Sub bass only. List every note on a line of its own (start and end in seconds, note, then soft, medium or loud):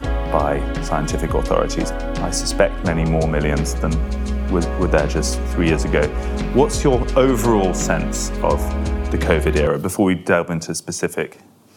0.04 0.72 A1 loud
0.75 2.50 E1 medium
2.51 2.82 E1 medium
2.87 4.25 B1 loud
4.28 5.66 B1 medium
5.69 6.36 B1 loud
6.40 8.48 F#1 medium
8.50 9.67 C#2 loud